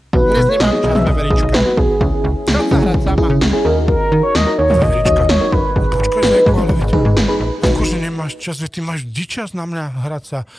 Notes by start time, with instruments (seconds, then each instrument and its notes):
0.13 fm bass B1, fm electric piano B3 D#4 F#4, soft synth lead B4, kick
0.37 fm bass B2
0.49 soft synth lead C#5
0.60 fm bass B1, soft synth lead D#5, snare
0.72 fm electric piano B3 D#4 G#4
0.83 fm bass B1, fm electric piano B3 D#4 G#4
0.95 fm bass B1, soft synth lead E5, mid tom
1.07 fm bass B1, soft synth lead D#5, kick
1.30 fm bass B1, fm electric piano B3 D#4 G#4, kick
1.42 fm bass B1
1.54 fm bass B1, soft synth lead B4, snare
1.66 fm electric piano B3 D#4 F#4
1.77 fm bass B1, soft synth lead G#4, kick
2.01 fm bass C#2, fm electric piano C#4 E4 G#4, kick
2.24 fm bass C#2
2.48 fm bass C#2, snare
2.59 fm electric piano C#4 E4 G#4
2.71 fm bass C#3, fm electric piano C#4 E4 G#4, kick
2.83 mid tom
2.94 kick
3.06 fm bass C#2
3.18 fm electric piano C#4 E4 G#4, kick
3.30 fm bass C#3
3.41 fm bass C#2, snare
3.53 fm electric piano C#4 E4 G#4
3.65 fm bass D#2, fm electric piano D#4 F#4 A#4
3.88 soft synth lead A#4, kick
4.12 fm bass D#3
4.23 soft synth lead C#5
4.35 fm bass D#2, soft synth lead D#5, snare
4.47 fm electric piano D#4 F#4 A#4
4.58 fm bass D#2, fm electric piano D#4 F#4 A#4, soft synth lead C#5
4.70 fm bass D#2, mid tom
4.82 fm bass D#2, soft synth lead D#5, kick
5.05 fm bass D#2, fm electric piano D#4 F#4 C#5, soft synth lead D#5, kick
5.17 fm bass D#2
5.29 fm bass D#2, soft synth lead C#5, snare
5.41 fm electric piano D#4 F#4 A#4
5.52 fm bass F#1, soft synth lead B4, kick
5.76 fm bass G#1, fm electric piano D#4 G#4 B4, kick
5.99 fm bass G#1
6.23 fm bass G#1, snare
6.34 fm electric piano D#4 G#4 B4
6.46 fm bass G#2, fm electric piano D#4 G#4 B4, kick
6.58 mid tom
6.69 kick
6.81 fm bass G#1
6.93 fm electric piano D#4 G#4 B4, kick, mid tom
7.05 fm bass G#2
7.17 fm bass G#1, snare
7.28 fm electric piano D#4 G#4 B4
7.40 fm bass A#1
7.63 fm bass B1, fm electric piano D#4 F#4 B4, kick, snare, open hi-hat